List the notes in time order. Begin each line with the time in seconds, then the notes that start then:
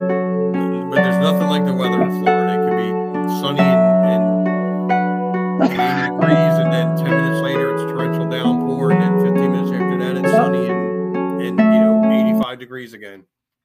Already playing: F#3 C#4 A4 B4 C#5
0.09 F#4
0.54 C#4
0.96 F#3 D4 A4 D5
1.40 D4
1.84 F#4
2.26 A4 F#5
2.71 F#4
3.14 D4
3.58 F#3 B4 E5
4.03 D4
4.46 F#4
4.89 B4 F#5
5.34 F#4
5.77 D4 F#5
6.21 E3 E5
6.65 C#4
7.09 E4 C#5
7.54 G#4 B4
7.99 E4
8.44 B3
8.88 F#3 C#4 A4 B4
9.35 C#4
9.80 F#4
10.24 A4 C#5
10.69 F#4
11.14 C#4
11.57 E3 A3 E5
12.03 C#4